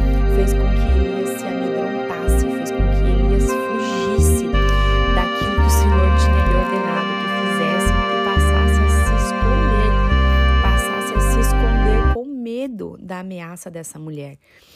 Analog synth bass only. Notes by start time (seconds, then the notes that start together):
0.00 G1
0.88 C2
2.27 A#1
2.79 G1
4.18 D#2
4.53 G1
5.07 F1
5.57 D2
6.45 G1
7.85 F1
8.36 D2
9.06 G1
9.41 G1
10.11 C2
10.65 A#1
11.16 G1
12.04 C2